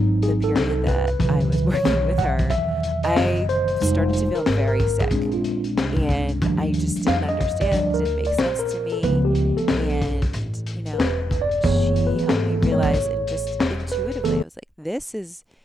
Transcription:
0.00 0.52 G#1 loud
0.00 0.83 F#3 medium
0.00 0.84 C4 medium
0.00 0.84 D#4 medium
0.22 0.32 G#4 medium
0.22 closed hi-hat medium
0.42 0.85 A4 medium
0.42 closed hi-hat soft
0.55 1.17 C2 medium
0.55 snare loud
0.55 closed hi-hat medium
0.87 1.77 B4 loud
0.87 kick medium
0.87 closed hi-hat medium
1.07 closed hi-hat soft
1.19 1.71 C#2 medium
1.19 3.77 B2 medium
1.19 3.77 D#3 medium
1.19 3.77 E3 medium
1.19 3.77 F#3 soft
1.19 kick loud
1.19 closed hi-hat medium
1.40 closed hi-hat soft
1.52 closed hi-hat medium
1.74 2.20 C#5 loud
1.74 muted upright bass stroke soft
1.74 closed hi-hat soft
1.85 2.47 B1 medium
1.85 snare loud
1.85 closed hi-hat medium
2.18 2.33 F#5 medium
2.18 kick medium
2.18 closed hi-hat medium
2.39 kick medium
2.39 closed hi-hat medium
2.50 3.12 E2 medium
2.50 3.00 E5 loud
2.50 kick medium
2.50 closed hi-hat medium
2.83 closed hi-hat medium
3.03 3.45 D#5 loud
3.03 closed hi-hat soft
3.16 3.78 F#1 medium
3.16 snare loud
3.16 closed hi-hat medium
3.36 closed hi-hat soft
3.49 4.37 C5 loud
3.49 closed hi-hat medium
3.68 closed hi-hat soft
3.80 4.32 F1 medium
3.80 4.28 G3 medium
3.80 4.28 G#3 medium
3.80 4.28 D#4 medium
3.80 closed hi-hat medium
4.13 closed hi-hat medium
4.35 4.67 A#4 medium
4.35 muted upright bass stroke soft
4.35 closed hi-hat soft
4.46 5.09 G#1 medium
4.46 snare loud
4.46 closed hi-hat medium
4.67 5.01 A#4 medium
4.67 closed hi-hat soft
4.80 kick medium
4.80 closed hi-hat medium
5.00 5.34 G#4 medium
5.00 kick medium
5.00 closed hi-hat soft
5.11 5.77 A#1 medium
5.11 6.38 G#3 medium
5.11 6.38 C4 soft
5.11 6.39 D4 medium
5.11 kick medium
5.11 closed hi-hat medium
5.32 5.63 F4 medium
5.32 closed hi-hat soft
5.44 closed hi-hat medium
5.64 closed hi-hat soft
5.77 6.39 C2 medium
5.77 snare loud
5.77 closed hi-hat medium
5.97 kick medium
6.09 kick medium
6.09 closed hi-hat medium
6.29 closed hi-hat soft
6.42 6.93 D#2 loud
6.42 7.36 F3 medium
6.42 7.36 G3 soft
6.42 7.36 A3 soft
6.42 7.36 D4 medium
6.42 kick loud
6.42 closed hi-hat medium
6.74 closed hi-hat medium
6.96 muted upright bass stroke soft
6.96 closed hi-hat soft
7.07 7.69 F2 medium
7.07 7.17 F5 medium
7.07 snare loud
7.07 closed hi-hat medium
7.28 7.62 D#5 medium
7.28 closed hi-hat soft
7.41 kick medium
7.41 closed hi-hat medium
7.61 7.95 D5 medium
7.61 kick loud
7.61 closed hi-hat medium
7.72 8.34 D2 medium
7.72 8.02 F3 soft
7.72 8.02 G3 soft
7.72 8.02 A3 soft
7.72 8.02 D4 medium
7.72 kick medium
7.72 closed hi-hat medium
7.94 8.27 A#4 medium
8.05 closed hi-hat medium
8.25 8.39 D5 medium
8.25 closed hi-hat soft
8.38 9.00 A#1 medium
8.38 8.60 C5 medium
8.38 snare loud
8.38 closed hi-hat medium
8.59 8.92 A#4 medium
8.71 closed hi-hat medium
8.90 8.97 A4 medium
8.90 closed hi-hat soft
9.03 9.54 C#2 loud
9.03 9.97 F3 medium
9.03 9.97 A3 soft
9.03 9.97 B3 medium
9.03 9.25 B4 medium
9.03 closed hi-hat medium
9.25 9.58 G4 medium
9.35 closed hi-hat medium
9.57 10.18 A4 medium
9.57 muted upright bass stroke soft
9.57 closed hi-hat soft
9.68 10.30 B1 medium
9.68 snare loud
9.68 closed hi-hat medium
9.90 closed hi-hat soft
10.02 kick medium
10.02 closed hi-hat medium
10.22 kick medium
10.22 closed hi-hat medium
10.33 10.96 A1 medium
10.33 closed hi-hat medium
10.66 closed hi-hat medium
10.86 closed hi-hat medium
10.93 10.99 A#4 medium
10.98 11.61 E1 medium
10.98 11.43 B4 medium
10.98 snare loud
10.98 closed hi-hat medium
11.31 kick medium
11.31 closed hi-hat medium
11.42 11.64 D5 medium
11.51 closed hi-hat soft
11.63 12.15 F#1 loud
11.63 12.60 E3 medium
11.63 12.61 A3 medium
11.63 12.61 B3 medium
11.63 14.21 G#4 medium
11.63 12.09 C#5 medium
11.63 kick loud
11.63 closed hi-hat medium
11.96 closed hi-hat medium
12.07 12.29 B4 medium
12.18 muted upright bass stroke soft
12.18 closed hi-hat soft
12.28 12.91 G#1 medium
12.28 12.69 A4 medium
12.28 snare loud
12.28 closed hi-hat medium
12.61 12.91 E3 medium
12.61 12.91 G#3 soft
12.61 12.91 A3 soft
12.61 12.91 B3 medium
12.61 kick medium
12.61 closed hi-hat medium
12.72 13.66 C#5 medium
12.83 kick medium
12.83 closed hi-hat medium
12.94 13.56 A1 medium
12.94 kick medium
12.94 closed hi-hat medium
13.28 closed hi-hat medium
13.47 closed hi-hat medium
13.59 14.25 E1 medium
13.59 snare loud
13.59 closed hi-hat medium
13.80 closed hi-hat soft
13.91 14.25 B4 medium
13.91 closed hi-hat medium
14.12 closed hi-hat soft
14.24 14.42 F#1 loud
14.24 14.42 E3 medium
14.24 14.42 A3 medium
14.24 14.42 B3 medium
14.24 14.42 G#4 medium
14.24 14.42 A4 medium
14.24 closed hi-hat medium

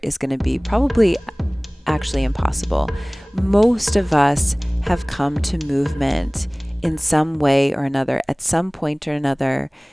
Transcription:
0.40 0.84 A#1 loud
0.40 kick loud
0.65 closed hi-hat medium
0.90 0.99 F1 medium
0.90 kick loud
0.90 cross-stick medium
1.15 closed hi-hat medium
1.40 kick loud
1.64 closed hi-hat medium
1.89 kick loud
1.89 cross-stick medium
2.14 2.31 G#1 medium
2.14 closed hi-hat medium
2.39 2.83 A#1 loud
2.39 kick loud
2.63 closed hi-hat medium
2.88 2.97 F1 medium
2.88 kick loud
2.88 cross-stick medium
3.13 closed hi-hat medium
3.38 kick loud
3.63 closed hi-hat medium
3.87 3.96 C#2 medium
3.87 kick loud
3.87 cross-stick medium
4.12 closed hi-hat medium
4.37 4.81 A#1 loud
4.37 kick loud
4.62 closed hi-hat medium
4.87 4.96 F1 medium
4.87 kick loud
4.87 cross-stick medium
5.11 closed hi-hat medium
5.36 kick loud
5.61 closed hi-hat medium
5.86 kick loud
5.86 cross-stick medium
6.11 6.28 G#1 medium
6.11 closed hi-hat medium
6.35 6.79 A#1 loud
6.35 kick loud
6.60 closed hi-hat medium
6.85 6.94 F1 medium
6.85 kick loud
6.85 cross-stick medium
7.10 closed hi-hat medium
7.35 kick loud
7.59 closed hi-hat medium
7.84 7.93 C#2 medium
7.84 kick loud
7.84 cross-stick medium
8.09 closed hi-hat medium

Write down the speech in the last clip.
is going to be probably actually impossible. Most of us have come to movement in some way or another at some point or another